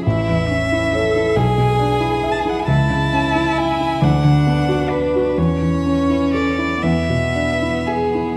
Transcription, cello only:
\new Staff \with { instrumentName = "Cello" } { \time 6/8 \key a \major \tempo 4. = 45 e'8 cis'8 a'8 gis'4. | e'4. d'4. | cis'4. b4. | }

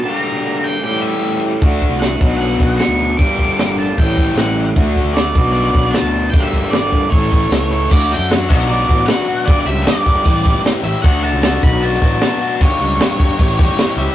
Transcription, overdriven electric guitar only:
\new Staff \with { instrumentName = "Overdriven electric guitar" } { \time 4/4 \key d \major \tempo 4 = 153 <g, d g bes d' g'>2 <a, e g cis' g'>2 | <d a d' fis'>4. <b, fis b d' fis'>2~ <b, fis b d' fis'>8 | <g, d g bes d' g'>2 <a, e g cis' g'>2 | <d a d' fis'>4. <b, fis b d' fis'>2~ <b, fis b d' fis'>8 |
<g, d g bes d' g'>2 <a, e a cis' a'>2 | <d a d' fis'>8 <a d' fis'>8 <d a d' fis'>8 <b, fis b d' fis'>8 <fis b d' fis'>8 <b, fis b d' fis'>8 <fis b d' fis'>8 <b d' fis'>8 | <g, d g bes d' g'>8 <g bes d' g'>8 <g, d g bes d' g'>8 <g bes d' g'>8 <a, e g cis' g'>8 <a, e g cis' g'>8 <e g cis' g'>8 <g cis' g'>8 | <d a d' fis'>8 <a d' fis'>8 <d a d' fis'>8 <b, fis b d' fis'>8 <fis b d' fis'>8 <b, fis b d' fis'>8 <fis b d' fis'>8 <b d' fis'>8 |
<g, d g bes d' g'>8 <g bes d' g'>8 <g, d g bes d' g'>8 <g bes d' g'>8 <a, e g cis' g'>8 <a, e g cis' g'>8 <e g cis' g'>8 <g cis' g'>8 | }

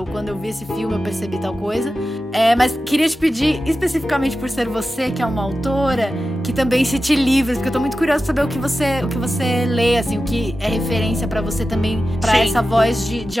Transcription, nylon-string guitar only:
\new Staff \with { instrumentName = "Nylon-string guitar" } { \time 4/4 \key c \minor \tempo 4 = 144 << { <ces' fes' aes'>4 r8 <bes fes' aes'>4. <ais e' gis'>4 | <c' ees' g'>8 <c' ees' g'>4. <c' ees' g'>4. r8 | <b f' bes'>4. <b f' bes'>4. <b f' bes'>4 | <f bes ees'>4 <f bes ees'>4 r8 <f bes ees'>4. |
<f bes ees'>8 r8 <f bes ees'>8 r8 <b f' aes'>8 <b f' aes'>4. | <f bes ees'>4. <f bes ees'>4 <f bes ees'>4. | <f bes des'>4 r8 <e bes c'>4. <e ais bis>4 | <aes ees' g'>4. <aes ees' g'>4 <aes ees' g'>4. | } \\ { des2 fis2 | aes2 ees2 | des2 aes,2 | c2 g,2 |
c2 g2 | c2 g,2 | g,2 fis,2 | f2 c2 | } >> }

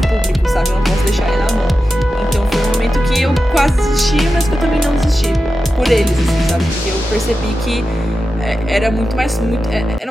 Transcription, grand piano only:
\new Staff \with { instrumentName = "Grand piano" } { \time 4/4 \key a \minor \tempo 4 = 144 e''8 r8 b'2 b'4~ | b'8 b'4. b'8 r8 b'8 r8 | b'8 r8 gis'2 e'4~ | e'8 e'4. e'8 r8 e'8 r8 |
r1 | r1 | }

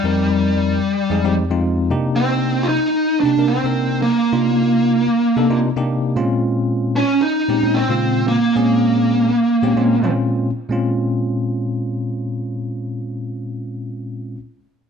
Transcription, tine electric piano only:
\new Staff \with { instrumentName = "Tine electric piano" } { \time 4/4 \key bes \dorian \tempo 4 = 113 <f, g c' ees' bes'>4. r8 <f, aes c' ees' aes'>16 <f, aes c' ees' g'>16 r16 <f, aes c' ees' f'>8. <c bes d' ees' g'>8~ | <c bes d' ees' g'>4 r4 <c bes d' ees' g'>16 <c bes d' ees' bes'>16 r16 <c bes d' ees' bes'>8. r8 | <c bes d' ees' f'>4. r8 <c bes d' ees' a'>16 <c bes d' ees' f'>16 r16 <c bes d' ees' g'>8. <bes, aes c' des' f'>8~ | <bes, aes c' des' f'>4 r4 <bes, aes c' des' g'>16 <bes, aes c' des' ees'>16 r16 <bes, des aes c' f'>8. r8 |
<bes, aes c' des' aes'>4. r8 <bes, aes c' des' g'>16 <bes, aes c' des' f'>16 r16 <bes, aes c' des' f'>8. r8 | <bes, aes c' des' f'>1~ | <bes, aes c' des' f'>1 | }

